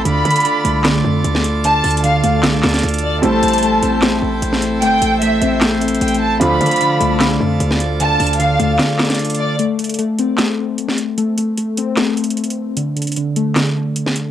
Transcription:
<<
  \new Staff \with { instrumentName = "Violin section" } { \time 4/4 \key a \minor \tempo 4 = 151 b''2 r2 | a''4 f''4 r4. d''8 | a''2 r2 | g''4 e''4 r4 g''8 a''8 |
b''2 r2 | a''4 f''4 r4. d''8 | r1 | r1 |
r1 | }
  \new Staff \with { instrumentName = "Pipe organ" } { \time 4/4 \key a \minor << { <f' d'' a''>1~ | <f' d'' a''>1 | <e' c'' g''>1~ | <e' c'' g''>1 |
<f' d'' a''>1~ | <f' d'' a''>1 | r1 | r1 |
r1 | } \\ { a'1~ | a'1~ | a'1~ | a'1 |
a'1~ | a'1 | r1 | r1 |
r1 | } >> }
  \new Staff \with { instrumentName = "Felt piano" } { \time 4/4 \key a \minor r1 | r1 | <g a c' e'>1~ | <g a c' e'>1 |
<f a d' f'>1~ | <f a d' f'>1 | r1 | r1 |
r1 | }
  \new Staff \with { instrumentName = "Synth keys" } { \time 4/4 \key a \minor d8 d8 d8 a8 d2 | d8 d8 d8 a8 d2 | a8 a8 a8 c'8 a2 | a8 a8 a8 c'8 a2 |
d8 d8 d8 a8 d2 | d8 d8 d8 a8 d2 | a8 a8 a8 c'8 a2 | a8 a8 a8 c'8 a2 |
d8 d8 d8 a8 d2 | }
  \new Staff \with { instrumentName = "808-style bass" } { \clef bass \time 4/4 \key a \minor d,8 d4 c,4 f,8 d,4~ | d,8 d,4 d,8 c,8 d,8 d,4 | a,,8 a,,4 a,,4 a,,8 a,,4 | g,,8 a,,4 a,,4. a,,4 |
d,8 d4 c,4 f,8 d,4~ | d,8 d,4 d,8 r2 | r1 | r1 |
r1 | }
  \new DrumStaff \with { instrumentName = "Drums" } \drummode { \time 4/4 hh8 hh32 hh32 hh32 hh32 hh8 hh8 <hc hh sn>4 hh16 sn16 hh8 | \tuplet 3/2 { hh16 r16 r16 <hh hho>16 hh16 hh16 } hh8 hh8 <hc hh sn>8 <hc hh sn>32 hh32 <hh sn>32 hh32 hh32 hh32 hh32 hh8 r32 | hh8 hh32 hh32 hh32 hh32 hh8 hh8 <hc hh sn>4 hh16 sn16 hh8 | hh8 hh8 hh8 hh8 \tuplet 3/2 { <hc hh sn>16 r16 r16 hh16 hh16 hh16 hh16 hh16 hh16 r16 r16 r16 } |
hh8 hh32 hh32 hh32 hh32 hh8 hh8 <hc hh sn>4 hh16 sn16 hh8 | \tuplet 3/2 { hh16 r16 r16 <hh hho>16 hh16 hh16 } hh8 hh8 <hc hh sn>8 <hc hh sn>32 hh32 <hh sn>32 hh32 hh32 hh32 hh32 hh8 r32 | hh8 hh32 hh32 hh32 hh32 hh8 hh8 <hc hh sn>4 hh16 sn16 hh8 | hh8 hh8 hh8 hh8 \tuplet 3/2 { <hc hh sn>16 r16 r16 hh16 hh16 hh16 hh16 hh16 hh16 r16 r16 r16 } |
hh8 hh32 hh32 hh32 hh32 hh8 hh8 <hc hh sn>4 hh16 sn16 hh8 | }
>>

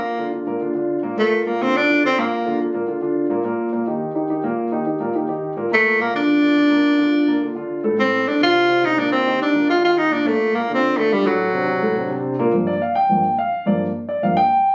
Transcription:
<<
  \new Staff \with { instrumentName = "Grand piano" } { \time 4/4 \key g \minor \tempo 4 = 212 <bes, bes bes'>8 <d d' f'>8 <d d' f'>8 <bes, bes bes'>8 <d d' f'>8 <d d' f'>4 <bes, bes bes'>8 | <bes, bes bes'>4 <bes, bes bes'>8 <d d' f'>4 <d d' f'>8 <d d' f'>8 <bes, bes bes'>8~ | <bes, bes bes'>8 <d d' f'>8 <d d' f'>8 <bes, bes bes'>8 <d d' f'>8 <d d' f'>4 <bes, bes bes'>8 | <bes, bes bes'>4 <bes, bes bes'>8 <ees ees' g'>4 <ees ees' g'>8 <ees ees' g'>8 <bes, bes bes'>8~ |
<bes, bes bes'>8 <ees ees' g'>8 <ees ees' g'>8 <bes, bes bes'>8 <ees ees' g'>8 <ees ees' g'>4 <bes, bes bes'>8 | <bes, bes bes'>4 <bes, bes bes'>8 <d d' f'>4 <d d' f'>8 <d d' f'>8 <bes, bes bes'>8~ | <bes, bes bes'>8 <d d' f'>8 <d d' f'>8 <bes, bes bes'>8 <d d' f'>8 <d d' f'>4 <a, a a'>8 | <a, a a'>4 <a, a a'>8 <c c' d'>4 <c c' d'>8 <c c' d'>8 <bes, bes bes'>8~ |
<bes, bes bes'>8 <ees ees' g'>8 <ees ees' g'>8 <bes, bes bes'>8 <ees ees' g'>8 <ees ees' g'>4 <bes, bes bes'>8 | <bes, bes bes'>4 <bes, bes bes'>8 <d d' f'>4 <d d' f'>8 <d d' f'>8 <a, a a'>8~ | <a, a a'>8 <c c' d'>8 <c c' d'>8 <a, a a'>8 <c c' d'>8 <c c' d'>4 <bes, bes bes'>8 | r8 d''8 f''8 g''4. f''4 |
d''8 r4 d''8 f''8 g''4. | }
  \new Staff \with { instrumentName = "Grand piano" } { \clef bass \time 4/4 \key g \minor r1 | r1 | r1 | r1 |
r1 | r1 | r1 | r1 |
r1 | r1 | r1 | <g, f bes>8 r4. <g, f bes>8 r4. |
<g, f bes>8 r4. <g, f bes>8 r4. | }
  \new Staff \with { instrumentName = "Tenor saxophone" } { \time 4/4 \key g \minor bes4 r2. | a8.~ a32 a32 bes8 c'8 d'4 c'8 bes8~ | bes4 r2. | r1 |
r1 | a4 bes8 d'2~ d'8~ | d'2. r4 | c'4 d'8 f'4. ees'8 d'8 |
c'4 d'4 f'8 f'8 ees'8 d'8 | a4 \tuplet 3/2 { bes4 c'8~ } c'8 a8 g8 fis8~ | fis2. r4 | r1 |
r1 | }
>>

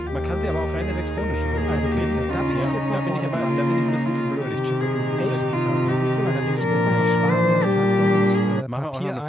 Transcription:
<<
  \new Staff \with { instrumentName = "Cello" } { \time 6/8 \key ees \major \tempo 4. = 55 g'4 aes'8 bes'8 aes'8 g'8 | f'8 ees'8 r8 f'8. ees'16 f'8 | g'8 aes'8 g'8 f'8 g'8 aes'8 | bes'4 c''8 g'4 aes'8 | }
  \new Staff \with { instrumentName = "Cello" } { \time 6/8 \key ees \major r8 ees'4. ees'4 | ees'8 ees'4. ees'4 | r8 ees'4. ees'4 | d'8 d'4. d'4 | }
  \new Staff \with { instrumentName = "Cello" } { \clef bass \time 6/8 \key ees \major r4. bes4. | des'4. bes4. | ees2. | f4. g4. | }
  \new Staff \with { instrumentName = "Cello" } { \clef bass \time 6/8 \key ees \major ees,4. ees,4. | des4. des4. | c4. c4. | bes,4. bes,4. | }
>>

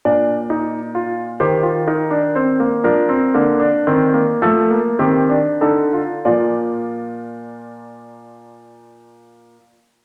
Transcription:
<<
  \new Staff \with { instrumentName = "Grand piano" } { \time 6/8 \key bes \major \tempo 4. = 36 << { d''4. c''8 bes'8 c''8 | bes'4. a'8 g'8 a'8 | <f bes d''>2. | } \\ { d'8 ees'8 f'8 g'16 f'16 ees'16 d'16 c'16 bes16 | d'16 c'16 bes16 d'16 c'16 bes16 a16 bes16 c'16 d'16 ees'16 f'16 | f'2. | } >> }
  \new Staff \with { instrumentName = "Grand piano" } { \clef bass \time 6/8 \key bes \major bes,4. ees4. | f8 d8 ees8 f8 ees8 d8 | bes,2. | }
>>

